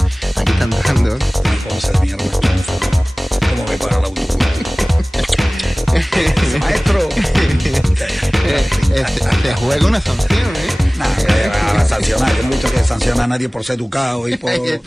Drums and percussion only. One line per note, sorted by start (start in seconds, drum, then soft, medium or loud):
0.11 closed hi-hat soft
0.11 shaker soft
0.22 open hi-hat loud
0.36 closed hi-hat soft
0.36 shaker medium
0.47 kick loud
0.47 snare loud
0.47 closed hi-hat medium
0.47 shaker medium
0.60 closed hi-hat soft
0.60 shaker soft
0.72 open hi-hat loud
0.85 cross-stick medium
0.85 closed hi-hat soft
0.85 shaker medium
0.96 kick loud
0.96 closed hi-hat medium
0.96 shaker medium
1.10 shaker soft
1.21 open hi-hat loud
1.34 closed hi-hat soft
1.34 shaker medium
1.45 kick loud
1.45 snare loud
1.45 closed hi-hat medium
1.45 shaker medium
1.59 closed hi-hat soft
1.59 shaker soft
1.70 open hi-hat loud
1.83 closed hi-hat soft
1.83 shaker medium
1.94 kick loud
1.94 closed hi-hat medium
1.94 shaker medium
2.08 closed hi-hat soft
2.08 shaker soft
2.19 open hi-hat loud
2.33 closed hi-hat soft
2.33 shaker medium
2.43 kick loud
2.43 snare loud
2.43 closed hi-hat medium
2.43 shaker medium
2.57 closed hi-hat medium
2.57 shaker soft
2.68 open hi-hat loud
2.82 cross-stick medium
2.82 closed hi-hat medium
2.82 shaker medium
2.93 kick loud
2.93 closed hi-hat medium
2.93 shaker medium
3.07 shaker soft
3.18 open hi-hat loud
3.31 closed hi-hat soft
3.31 shaker medium
3.42 kick loud
3.42 snare loud
3.42 closed hi-hat medium
3.42 shaker medium
3.56 closed hi-hat soft
3.56 shaker soft
3.67 open hi-hat loud
3.81 closed hi-hat soft
3.81 shaker medium
3.91 kick loud
3.91 closed hi-hat medium
3.91 shaker medium
4.05 closed hi-hat soft
4.05 shaker soft
4.16 open hi-hat loud
4.30 closed hi-hat soft
4.30 shaker medium
4.40 kick loud
4.40 snare loud
4.40 closed hi-hat medium
4.40 shaker medium
4.54 closed hi-hat medium
4.54 shaker soft
4.65 open hi-hat loud
4.79 cross-stick medium
4.79 closed hi-hat medium
4.79 shaker medium
4.89 kick loud
4.89 closed hi-hat medium
4.89 shaker medium
5.04 shaker soft
5.14 open hi-hat loud
5.28 closed hi-hat soft
5.28 shaker medium
5.39 kick loud
5.39 snare loud
5.39 closed hi-hat medium
5.39 shaker medium
5.52 closed hi-hat soft
5.52 shaker soft
5.63 open hi-hat loud
5.77 closed hi-hat soft
5.77 shaker medium
5.88 kick loud
5.88 closed hi-hat medium
5.88 shaker medium
6.01 closed hi-hat soft
6.01 shaker soft
6.12 cross-stick medium
6.12 open hi-hat loud
6.26 closed hi-hat soft
6.26 shaker medium
6.37 kick loud
6.37 snare loud
6.37 closed hi-hat medium
6.37 shaker medium
6.50 closed hi-hat medium
6.50 shaker soft
6.62 open hi-hat loud
6.75 cross-stick medium
6.75 closed hi-hat medium
6.75 shaker medium
6.86 kick loud
6.86 snare soft
6.86 closed hi-hat medium
6.86 shaker medium
7.00 closed hi-hat soft
7.00 shaker soft
7.11 open hi-hat loud
7.24 closed hi-hat soft
7.24 shaker medium
7.35 kick loud
7.35 snare loud
7.35 closed hi-hat medium
7.35 shaker medium
7.49 kick medium
7.49 closed hi-hat soft
7.49 shaker soft
7.60 open hi-hat loud
7.74 closed hi-hat soft
7.74 shaker medium
7.84 kick loud
7.84 closed hi-hat medium
7.84 shaker medium
7.98 closed hi-hat soft
7.98 shaker soft
8.09 open hi-hat loud
8.23 closed hi-hat soft
8.23 shaker medium
8.33 kick loud
8.33 snare loud
8.33 closed hi-hat medium
8.33 shaker medium
8.47 closed hi-hat medium
8.47 shaker soft
8.58 open hi-hat loud
8.72 cross-stick medium
8.72 closed hi-hat medium
8.72 shaker medium
8.83 kick loud
8.83 closed hi-hat medium
8.83 shaker medium
8.97 shaker soft
9.08 open hi-hat loud
9.21 closed hi-hat soft
9.21 shaker medium
9.32 kick loud
9.32 snare loud
9.32 closed hi-hat medium
9.32 shaker medium
9.45 closed hi-hat soft
9.45 shaker soft
9.57 open hi-hat loud
9.70 closed hi-hat soft
9.70 shaker medium
9.81 kick loud
9.81 closed hi-hat medium
9.81 shaker medium
9.94 closed hi-hat soft
9.94 shaker soft
10.06 open hi-hat loud
10.19 closed hi-hat soft
10.19 shaker medium
10.30 kick loud
10.30 snare loud
10.30 closed hi-hat medium
10.30 shaker medium
10.44 closed hi-hat medium
10.44 shaker soft
10.55 open hi-hat loud
10.69 cross-stick medium
10.69 closed hi-hat medium
10.69 shaker medium
10.80 kick loud
10.80 closed hi-hat medium
10.80 shaker medium
10.94 shaker soft
11.04 open hi-hat loud
11.18 closed hi-hat soft
11.18 shaker medium
11.29 kick loud
11.29 snare loud
11.29 closed hi-hat medium
11.29 shaker medium
11.43 closed hi-hat soft
11.43 shaker soft
11.54 open hi-hat loud
11.67 closed hi-hat soft
11.67 shaker medium
11.78 kick loud
11.78 closed hi-hat medium
11.78 shaker medium
11.92 closed hi-hat soft
11.92 shaker soft
12.03 open hi-hat loud
12.17 closed hi-hat soft
12.17 shaker medium
12.27 kick loud
12.27 snare loud
12.27 closed hi-hat medium
12.27 shaker soft
12.41 closed hi-hat soft
12.41 shaker soft
12.52 open hi-hat loud
12.66 cross-stick medium
12.66 closed hi-hat medium
12.66 shaker medium
12.76 kick loud
12.76 closed hi-hat medium
12.76 shaker medium
12.91 shaker soft
13.01 open hi-hat loud
13.15 closed hi-hat soft
13.15 shaker medium